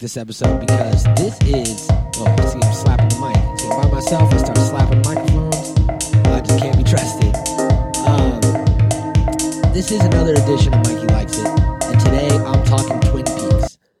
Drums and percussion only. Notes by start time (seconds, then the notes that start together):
0.44 kick, low woodblock
0.68 mid tom, open hi-hat
0.81 low woodblock
0.93 kick
1.05 mid tom
1.17 open hi-hat, low woodblock
1.41 kick
1.54 low woodblock
1.65 open hi-hat
1.78 open hi-hat
1.89 kick, low woodblock
2.14 open hi-hat
2.26 mid tom, low woodblock
2.38 kick
2.62 mid tom, open hi-hat, low woodblock
2.86 kick
2.99 mid tom, low woodblock
3.10 open hi-hat
3.35 kick, low woodblock
3.59 open hi-hat
3.71 open hi-hat, low woodblock
3.83 kick
4.07 open hi-hat, low woodblock
4.20 mid tom
4.31 kick
4.44 low woodblock
4.55 mid tom, open hi-hat
4.80 kick, low woodblock
4.92 mid tom
5.04 open hi-hat
5.17 low woodblock
5.28 kick
5.52 open hi-hat, low woodblock
5.65 open hi-hat
5.77 kick
5.89 low woodblock
6.01 open hi-hat
6.13 mid tom
6.25 kick, low woodblock
6.49 mid tom, open hi-hat
6.62 low woodblock
6.73 kick
6.86 mid tom
6.97 open hi-hat, low woodblock
7.22 kick
7.34 open hi-hat, low woodblock
7.46 open hi-hat
7.58 open hi-hat
7.70 kick, low woodblock
7.94 open hi-hat
8.07 mid tom, low woodblock
8.18 kick, low woodblock
8.42 mid tom, open hi-hat
8.55 low woodblock
8.67 kick
8.79 mid tom
8.91 open hi-hat, low woodblock
9.15 kick
9.28 low woodblock
9.39 open hi-hat
9.52 open hi-hat
9.63 kick, low woodblock
9.88 open hi-hat
10.00 mid tom, low woodblock
10.12 kick
10.36 mid tom, open hi-hat, low woodblock
10.60 kick
10.73 mid tom, low woodblock
10.85 open hi-hat
11.09 kick, low woodblock
11.33 open hi-hat
11.46 open hi-hat, low woodblock
11.57 kick
11.81 open hi-hat, low woodblock
11.94 mid tom
12.06 kick
12.18 low woodblock
12.30 mid tom, open hi-hat
12.54 kick, low woodblock
12.66 mid tom
12.78 open hi-hat
12.91 low woodblock
13.02 kick
13.26 open hi-hat, low woodblock
13.39 open hi-hat
13.51 kick
13.63 low woodblock